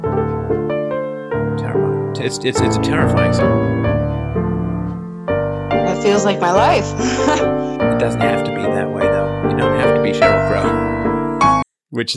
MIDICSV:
0, 0, Header, 1, 2, 480
1, 0, Start_track
1, 0, Key_signature, -1, "minor"
1, 0, Tempo, 440529
1, 60, Time_signature, 3, 2, 24, 8
1, 1023, Tempo, 411805
1, 3903, Tempo, 472069
1, 5823, Tempo, 424328
1, 5824, Key_signature, -2, "minor"
1, 8223, Tempo, 409277
1, 9663, Tempo, 396301
1, 13269, End_track
2, 0, Start_track
2, 0, Title_t, "Grand piano"
2, 0, Program_c, 0, 0
2, 40, Note_on_c, 0, 69, 58
2, 60, Note_on_c, 0, 38, 44
2, 61, Note_on_c, 0, 26, 39
2, 125, Note_off_c, 0, 69, 0
2, 132, Note_on_c, 0, 67, 46
2, 187, Note_on_c, 0, 69, 57
2, 210, Note_off_c, 0, 67, 0
2, 280, Control_c, 0, 64, 127
2, 523, Note_off_c, 0, 38, 0
2, 524, Note_off_c, 0, 26, 0
2, 542, Note_on_c, 0, 50, 39
2, 546, Note_on_c, 0, 57, 38
2, 551, Note_on_c, 0, 65, 42
2, 554, Control_c, 0, 64, 0
2, 758, Note_on_c, 0, 74, 61
2, 774, Note_off_c, 0, 69, 0
2, 989, Note_on_c, 0, 72, 56
2, 1009, Note_off_c, 0, 74, 0
2, 1447, Note_off_c, 0, 50, 0
2, 1449, Note_off_c, 0, 57, 0
2, 1452, Note_off_c, 0, 65, 0
2, 1459, Note_on_c, 0, 70, 57
2, 1473, Note_off_c, 0, 72, 0
2, 1481, Note_on_c, 0, 26, 41
2, 1483, Note_on_c, 0, 38, 44
2, 1737, Control_c, 0, 64, 127
2, 1960, Note_off_c, 0, 26, 0
2, 1961, Note_off_c, 0, 38, 0
2, 1962, Note_on_c, 0, 50, 44
2, 1968, Note_on_c, 0, 55, 46
2, 1973, Note_on_c, 0, 67, 45
2, 2485, Control_c, 0, 64, 0
2, 2687, Note_off_c, 0, 70, 0
2, 2871, Note_off_c, 0, 50, 0
2, 2874, Note_off_c, 0, 55, 0
2, 2877, Note_off_c, 0, 67, 0
2, 2904, Note_on_c, 0, 69, 72
2, 2925, Note_on_c, 0, 33, 57
2, 2925, Note_on_c, 0, 49, 40
2, 2927, Note_on_c, 0, 21, 51
2, 2929, Note_on_c, 0, 57, 41
2, 2938, Note_on_c, 0, 64, 41
2, 3140, Control_c, 0, 64, 127
2, 3352, Note_off_c, 0, 49, 0
2, 3354, Note_off_c, 0, 57, 0
2, 3358, Note_off_c, 0, 64, 0
2, 3384, Note_off_c, 0, 33, 0
2, 3385, Note_off_c, 0, 21, 0
2, 3400, Note_on_c, 0, 34, 63
2, 3401, Note_on_c, 0, 22, 55
2, 3402, Note_on_c, 0, 53, 43
2, 3409, Note_on_c, 0, 58, 45
2, 3413, Note_on_c, 0, 62, 46
2, 3416, Control_c, 0, 64, 0
2, 3605, Control_c, 0, 64, 127
2, 3626, Note_on_c, 0, 74, 80
2, 3640, Note_off_c, 0, 69, 0
2, 3858, Note_off_c, 0, 53, 0
2, 3861, Note_off_c, 0, 58, 0
2, 3863, Note_off_c, 0, 62, 0
2, 3880, Note_on_c, 0, 73, 71
2, 3888, Note_off_c, 0, 34, 0
2, 3889, Note_off_c, 0, 22, 0
2, 3890, Note_off_c, 0, 74, 0
2, 3904, Note_on_c, 0, 21, 49
2, 3906, Note_on_c, 0, 33, 52
2, 3907, Note_on_c, 0, 55, 39
2, 3912, Note_on_c, 0, 58, 36
2, 3915, Note_on_c, 0, 64, 39
2, 3916, Control_c, 0, 64, 0
2, 4092, Control_c, 0, 64, 127
2, 4325, Note_off_c, 0, 55, 0
2, 4327, Note_off_c, 0, 58, 0
2, 4329, Note_off_c, 0, 64, 0
2, 4342, Note_on_c, 0, 74, 65
2, 4350, Note_off_c, 0, 21, 0
2, 4351, Note_off_c, 0, 33, 0
2, 4354, Note_off_c, 0, 73, 0
2, 4360, Note_on_c, 0, 38, 48
2, 4365, Note_on_c, 0, 26, 43
2, 4380, Control_c, 0, 64, 0
2, 4580, Control_c, 0, 64, 127
2, 4849, Note_off_c, 0, 38, 0
2, 4852, Note_off_c, 0, 26, 0
2, 4862, Note_on_c, 0, 53, 40
2, 4867, Note_on_c, 0, 57, 40
2, 4868, Note_on_c, 0, 65, 45
2, 5353, Note_off_c, 0, 74, 0
2, 5381, Control_c, 0, 64, 0
2, 5781, Note_off_c, 0, 53, 0
2, 5783, Note_off_c, 0, 57, 0
2, 5784, Note_off_c, 0, 65, 0
2, 5804, Note_on_c, 0, 74, 62
2, 5815, Note_on_c, 0, 70, 51
2, 5823, Note_on_c, 0, 31, 50
2, 6055, Control_c, 0, 64, 127
2, 6271, Note_off_c, 0, 70, 0
2, 6279, Note_off_c, 0, 74, 0
2, 6286, Note_on_c, 0, 77, 70
2, 6296, Note_off_c, 0, 31, 0
2, 6296, Note_on_c, 0, 74, 56
2, 6307, Note_on_c, 0, 50, 39
2, 6315, Note_on_c, 0, 58, 41
2, 6315, Note_on_c, 0, 67, 43
2, 6324, Control_c, 0, 64, 0
2, 6749, Note_off_c, 0, 50, 0
2, 6752, Note_off_c, 0, 67, 0
2, 6753, Note_off_c, 0, 58, 0
2, 6754, Note_off_c, 0, 74, 0
2, 6768, Note_on_c, 0, 75, 55
2, 6781, Note_on_c, 0, 72, 41
2, 6783, Note_off_c, 0, 77, 0
2, 6794, Note_on_c, 0, 50, 35
2, 6797, Note_on_c, 0, 58, 37
2, 6803, Note_on_c, 0, 67, 39
2, 7208, Note_off_c, 0, 50, 0
2, 7209, Note_off_c, 0, 58, 0
2, 7212, Note_off_c, 0, 67, 0
2, 7214, Note_off_c, 0, 72, 0
2, 7233, Note_on_c, 0, 74, 68
2, 7240, Note_off_c, 0, 75, 0
2, 7246, Note_on_c, 0, 69, 51
2, 7256, Note_on_c, 0, 31, 51
2, 7487, Control_c, 0, 64, 127
2, 7725, Note_off_c, 0, 31, 0
2, 7739, Note_on_c, 0, 50, 41
2, 7742, Note_on_c, 0, 60, 41
2, 7746, Note_on_c, 0, 66, 46
2, 7936, Note_off_c, 0, 69, 0
2, 7954, Note_on_c, 0, 72, 69
2, 7968, Note_on_c, 0, 69, 51
2, 7975, Note_off_c, 0, 74, 0
2, 8179, Note_off_c, 0, 50, 0
2, 8181, Note_off_c, 0, 60, 0
2, 8182, Note_off_c, 0, 66, 0
2, 8192, Note_off_c, 0, 69, 0
2, 8195, Note_on_c, 0, 74, 61
2, 8208, Note_off_c, 0, 72, 0
2, 8209, Note_on_c, 0, 69, 49
2, 8220, Note_on_c, 0, 50, 37
2, 8222, Note_on_c, 0, 60, 37
2, 8229, Note_on_c, 0, 66, 43
2, 8241, Control_c, 0, 64, 0
2, 8649, Note_off_c, 0, 50, 0
2, 8650, Note_off_c, 0, 60, 0
2, 8650, Note_off_c, 0, 74, 0
2, 8654, Note_off_c, 0, 66, 0
2, 8657, Note_off_c, 0, 69, 0
2, 8667, Note_on_c, 0, 74, 70
2, 8684, Note_on_c, 0, 70, 52
2, 8689, Note_on_c, 0, 34, 57
2, 8919, Control_c, 0, 64, 127
2, 9134, Note_off_c, 0, 70, 0
2, 9147, Note_off_c, 0, 74, 0
2, 9149, Note_on_c, 0, 77, 77
2, 9156, Note_off_c, 0, 34, 0
2, 9165, Note_on_c, 0, 74, 61
2, 9174, Note_on_c, 0, 50, 42
2, 9182, Note_on_c, 0, 58, 44
2, 9186, Note_on_c, 0, 67, 47
2, 9190, Control_c, 0, 64, 0
2, 9617, Note_off_c, 0, 50, 0
2, 9620, Note_off_c, 0, 58, 0
2, 9623, Note_off_c, 0, 67, 0
2, 9624, Note_off_c, 0, 74, 0
2, 9650, Note_on_c, 0, 75, 58
2, 9651, Note_off_c, 0, 77, 0
2, 9662, Note_on_c, 0, 72, 45
2, 9676, Note_on_c, 0, 50, 39
2, 9679, Note_on_c, 0, 58, 39
2, 9684, Note_on_c, 0, 67, 44
2, 10087, Note_off_c, 0, 50, 0
2, 10089, Note_off_c, 0, 58, 0
2, 10091, Note_off_c, 0, 67, 0
2, 10093, Note_off_c, 0, 72, 0
2, 10101, Note_on_c, 0, 74, 76
2, 10120, Note_off_c, 0, 75, 0
2, 10120, Note_on_c, 0, 70, 62
2, 10127, Note_on_c, 0, 31, 58
2, 10369, Control_c, 0, 64, 127
2, 10592, Note_off_c, 0, 31, 0
2, 10613, Note_on_c, 0, 50, 48
2, 10616, Note_on_c, 0, 58, 46
2, 10623, Note_on_c, 0, 67, 53
2, 10812, Note_off_c, 0, 70, 0
2, 10836, Note_on_c, 0, 72, 78
2, 10851, Note_off_c, 0, 74, 0
2, 10852, Note_on_c, 0, 69, 59
2, 11065, Note_off_c, 0, 50, 0
2, 11066, Note_off_c, 0, 58, 0
2, 11070, Note_off_c, 0, 67, 0
2, 11087, Note_off_c, 0, 69, 0
2, 11094, Note_on_c, 0, 74, 76
2, 11096, Note_off_c, 0, 72, 0
2, 11109, Note_on_c, 0, 70, 59
2, 11118, Note_on_c, 0, 50, 48
2, 11122, Control_c, 0, 64, 0
2, 11124, Note_on_c, 0, 58, 45
2, 11128, Note_on_c, 0, 67, 46
2, 11543, Note_off_c, 0, 50, 0
2, 11547, Note_off_c, 0, 58, 0
2, 11549, Note_off_c, 0, 67, 0
2, 11553, Note_off_c, 0, 70, 0
2, 11563, Note_on_c, 0, 76, 91
2, 11575, Note_on_c, 0, 70, 69
2, 11579, Note_off_c, 0, 74, 0
2, 11590, Note_on_c, 0, 31, 68
2, 11833, Control_c, 0, 64, 127
2, 12065, Note_off_c, 0, 31, 0
2, 12072, Note_on_c, 0, 50, 49
2, 12073, Note_on_c, 0, 58, 50
2, 12081, Note_on_c, 0, 64, 58
2, 12518, Note_off_c, 0, 50, 0
2, 12518, Note_off_c, 0, 58, 0
2, 12522, Note_off_c, 0, 64, 0
2, 12571, Note_on_c, 0, 50, 51
2, 12573, Note_on_c, 0, 58, 50
2, 12578, Control_c, 0, 64, 0
2, 12579, Note_on_c, 0, 64, 53
2, 12978, Note_off_c, 0, 70, 0
2, 12987, Note_off_c, 0, 50, 0
2, 12988, Note_off_c, 0, 58, 0
2, 12992, Note_off_c, 0, 64, 0
2, 13009, Note_on_c, 0, 85, 107
2, 13020, Note_on_c, 0, 80, 87
2, 13021, Note_off_c, 0, 76, 0
2, 13034, Note_on_c, 0, 32, 67
2, 13254, Control_c, 0, 64, 127
2, 13269, Note_off_c, 0, 32, 0
2, 13269, Note_off_c, 0, 80, 0
2, 13269, Note_off_c, 0, 85, 0
2, 13269, End_track
0, 0, End_of_file